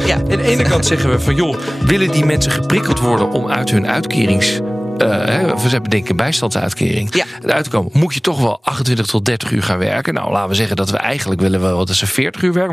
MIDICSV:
0, 0, Header, 1, 5, 480
1, 0, Start_track
1, 0, Key_signature, 5, "minor"
1, 0, Tempo, 545455
1, 1113, Time_signature, 4, 2, 24, 8
1, 8962, End_track
2, 0, Start_track
2, 0, Title_t, "Tine electric piano"
2, 0, Program_c, 0, 4
2, 0, Control_c, 0, 64, 127
2, 0, Note_on_c, 0, 49, 88
2, 0, Note_on_c, 0, 61, 78
2, 0, Note_on_c, 0, 64, 74
2, 0, Note_on_c, 0, 71, 80
2, 0, Note_on_c, 0, 73, 95
2, 0, Note_on_c, 0, 75, 115
2, 681, Note_off_c, 0, 49, 0
2, 683, Note_off_c, 0, 61, 0
2, 685, Note_off_c, 0, 64, 0
2, 687, Note_off_c, 0, 71, 0
2, 689, Note_off_c, 0, 73, 0
2, 1828, Note_on_c, 0, 49, 89
2, 1833, Note_on_c, 0, 61, 82
2, 1837, Note_on_c, 0, 64, 80
2, 1841, Note_on_c, 0, 71, 78
2, 1845, Note_off_c, 0, 75, 0
2, 1845, Note_on_c, 0, 75, 94
2, 2219, Note_off_c, 0, 49, 0
2, 2221, Note_off_c, 0, 61, 0
2, 2223, Note_off_c, 0, 64, 0
2, 2225, Note_off_c, 0, 71, 0
2, 2227, Note_off_c, 0, 75, 0
2, 2442, Note_on_c, 0, 88, 66
2, 2447, Note_on_c, 0, 85, 57
2, 2546, Note_off_c, 0, 85, 0
2, 2549, Note_off_c, 0, 88, 0
2, 2556, Note_on_c, 0, 85, 71
2, 2562, Note_on_c, 0, 82, 63
2, 2674, Note_off_c, 0, 85, 0
2, 2676, Note_off_c, 0, 82, 0
2, 2682, Note_on_c, 0, 83, 68
2, 2687, Note_on_c, 0, 80, 57
2, 2789, Note_on_c, 0, 56, 89
2, 2793, Note_on_c, 0, 63, 81
2, 2798, Note_on_c, 0, 70, 82
2, 2802, Note_on_c, 0, 71, 80
2, 2805, Control_c, 0, 64, 0
2, 2806, Note_on_c, 0, 78, 101
2, 2908, Note_off_c, 0, 83, 0
2, 2911, Note_off_c, 0, 80, 0
2, 2973, Control_c, 0, 64, 127
2, 3561, Note_off_c, 0, 56, 0
2, 3563, Note_off_c, 0, 63, 0
2, 3565, Note_off_c, 0, 70, 0
2, 3567, Note_off_c, 0, 71, 0
2, 3569, Note_off_c, 0, 78, 0
2, 3748, Note_on_c, 0, 56, 87
2, 3753, Note_on_c, 0, 63, 81
2, 3757, Note_on_c, 0, 70, 82
2, 3761, Note_on_c, 0, 71, 79
2, 3765, Note_on_c, 0, 75, 97
2, 4471, Note_off_c, 0, 75, 0
2, 4476, Note_on_c, 0, 78, 67
2, 4481, Note_on_c, 0, 75, 56
2, 4521, Note_off_c, 0, 56, 0
2, 4523, Note_off_c, 0, 63, 0
2, 4525, Note_off_c, 0, 70, 0
2, 4527, Note_off_c, 0, 71, 0
2, 4703, Note_off_c, 0, 78, 0
2, 4706, Note_off_c, 0, 75, 0
2, 4717, Note_on_c, 0, 80, 76
2, 4834, Note_off_c, 0, 80, 0
2, 4841, Note_on_c, 0, 82, 65
2, 4846, Note_on_c, 0, 78, 57
2, 4963, Control_c, 0, 64, 0
2, 5068, Note_off_c, 0, 82, 0
2, 5070, Note_off_c, 0, 78, 0
2, 8962, End_track
3, 0, Start_track
3, 0, Title_t, "Analog synth pad"
3, 0, Program_c, 1, 89
3, 0, Note_on_c, 1, 49, 82
3, 0, Note_on_c, 1, 59, 73
3, 0, Note_on_c, 1, 64, 90
3, 2758, Note_off_c, 1, 49, 0
3, 2758, Note_off_c, 1, 59, 0
3, 2758, Note_off_c, 1, 64, 0
3, 2793, Note_on_c, 1, 46, 78
3, 2793, Note_on_c, 1, 47, 77
3, 2793, Note_on_c, 1, 66, 89
3, 6838, Note_off_c, 1, 46, 0
3, 6838, Note_off_c, 1, 47, 0
3, 6838, Note_off_c, 1, 66, 0
3, 8962, End_track
4, 0, Start_track
4, 0, Title_t, "Log drum bass"
4, 0, Program_c, 2, 39
4, 38, Note_on_c, 2, 37, 98
4, 151, Note_on_c, 2, 39, 92
4, 164, Note_off_c, 2, 37, 0
4, 466, Note_off_c, 2, 39, 0
4, 518, Note_on_c, 2, 40, 89
4, 617, Note_off_c, 2, 40, 0
4, 635, Note_on_c, 2, 42, 98
4, 841, Note_off_c, 2, 42, 0
4, 873, Note_on_c, 2, 40, 90
4, 981, Note_off_c, 2, 40, 0
4, 998, Note_on_c, 2, 39, 92
4, 1097, Note_off_c, 2, 39, 0
4, 8962, End_track
5, 0, Start_track
5, 0, Title_t, "Drums"
5, 41, Note_on_c, 9, 37, 99
5, 42, Note_on_c, 9, 82, 55
5, 129, Note_off_c, 9, 37, 0
5, 130, Note_off_c, 9, 82, 0
5, 151, Note_on_c, 9, 36, 112
5, 153, Note_on_c, 9, 82, 80
5, 239, Note_off_c, 9, 36, 0
5, 241, Note_off_c, 9, 82, 0
5, 272, Note_on_c, 9, 82, 47
5, 279, Note_on_c, 9, 67, 75
5, 360, Note_off_c, 9, 82, 0
5, 367, Note_off_c, 9, 67, 0
5, 396, Note_on_c, 9, 82, 101
5, 484, Note_off_c, 9, 82, 0
5, 518, Note_on_c, 9, 82, 58
5, 519, Note_on_c, 9, 67, 72
5, 606, Note_off_c, 9, 82, 0
5, 607, Note_off_c, 9, 67, 0
5, 631, Note_on_c, 9, 82, 91
5, 633, Note_on_c, 9, 39, 102
5, 635, Note_on_c, 9, 36, 100
5, 719, Note_off_c, 9, 82, 0
5, 721, Note_off_c, 9, 39, 0
5, 723, Note_off_c, 9, 36, 0
5, 756, Note_on_c, 9, 37, 98
5, 759, Note_on_c, 9, 67, 72
5, 760, Note_on_c, 9, 82, 49
5, 844, Note_off_c, 9, 37, 0
5, 847, Note_off_c, 9, 67, 0
5, 848, Note_off_c, 9, 82, 0
5, 873, Note_on_c, 9, 82, 85
5, 961, Note_off_c, 9, 82, 0
5, 996, Note_on_c, 9, 82, 52
5, 997, Note_on_c, 9, 37, 87
5, 1084, Note_off_c, 9, 82, 0
5, 1085, Note_off_c, 9, 37, 0
5, 1112, Note_on_c, 9, 67, 71
5, 1114, Note_on_c, 9, 36, 112
5, 1114, Note_on_c, 9, 82, 56
5, 1200, Note_off_c, 9, 67, 0
5, 1202, Note_off_c, 9, 36, 0
5, 1202, Note_off_c, 9, 82, 0
5, 1239, Note_on_c, 9, 82, 62
5, 1327, Note_off_c, 9, 82, 0
5, 1348, Note_on_c, 9, 82, 84
5, 1351, Note_on_c, 9, 67, 74
5, 1356, Note_on_c, 9, 37, 89
5, 1436, Note_off_c, 9, 82, 0
5, 1439, Note_off_c, 9, 67, 0
5, 1444, Note_off_c, 9, 37, 0
5, 1477, Note_on_c, 9, 37, 90
5, 1481, Note_on_c, 9, 82, 55
5, 1565, Note_off_c, 9, 37, 0
5, 1569, Note_off_c, 9, 82, 0
5, 1591, Note_on_c, 9, 82, 66
5, 1593, Note_on_c, 9, 67, 72
5, 1595, Note_on_c, 9, 36, 96
5, 1679, Note_off_c, 9, 82, 0
5, 1681, Note_off_c, 9, 67, 0
5, 1683, Note_off_c, 9, 36, 0
5, 1715, Note_on_c, 9, 82, 59
5, 1803, Note_off_c, 9, 82, 0
5, 1827, Note_on_c, 9, 82, 90
5, 1834, Note_on_c, 9, 67, 71
5, 1915, Note_off_c, 9, 82, 0
5, 1922, Note_off_c, 9, 67, 0
5, 1960, Note_on_c, 9, 37, 99
5, 1961, Note_on_c, 9, 82, 53
5, 2048, Note_off_c, 9, 37, 0
5, 2049, Note_off_c, 9, 82, 0
5, 2071, Note_on_c, 9, 36, 117
5, 2072, Note_on_c, 9, 82, 80
5, 2159, Note_off_c, 9, 36, 0
5, 2160, Note_off_c, 9, 82, 0
5, 2191, Note_on_c, 9, 82, 46
5, 2198, Note_on_c, 9, 67, 79
5, 2279, Note_off_c, 9, 82, 0
5, 2286, Note_off_c, 9, 67, 0
5, 2316, Note_on_c, 9, 82, 98
5, 2404, Note_off_c, 9, 82, 0
5, 2438, Note_on_c, 9, 67, 71
5, 2438, Note_on_c, 9, 82, 58
5, 2439, Note_on_c, 9, 37, 94
5, 2526, Note_off_c, 9, 67, 0
5, 2526, Note_off_c, 9, 82, 0
5, 2527, Note_off_c, 9, 37, 0
5, 2551, Note_on_c, 9, 82, 92
5, 2552, Note_on_c, 9, 39, 99
5, 2555, Note_on_c, 9, 36, 98
5, 2639, Note_off_c, 9, 82, 0
5, 2640, Note_off_c, 9, 39, 0
5, 2643, Note_off_c, 9, 36, 0
5, 2679, Note_on_c, 9, 67, 74
5, 2680, Note_on_c, 9, 82, 48
5, 2767, Note_off_c, 9, 67, 0
5, 2768, Note_off_c, 9, 82, 0
5, 2793, Note_on_c, 9, 37, 95
5, 2793, Note_on_c, 9, 82, 88
5, 2881, Note_off_c, 9, 37, 0
5, 2881, Note_off_c, 9, 82, 0
5, 2916, Note_on_c, 9, 82, 55
5, 3004, Note_off_c, 9, 82, 0
5, 8962, End_track
0, 0, End_of_file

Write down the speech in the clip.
Ja. Aan de ene kant zeggen we van, joh, willen die mensen geprikkeld worden om uit hun uitkerings uh, hè, we hebben denk ik een bijstandsuitkering. Ja. Uitkomen moet je toch wel 28 tot 30 uur gaan werken. Nou, laten we zeggen dat we eigenlijk willen wel dat ze 40 uur werken.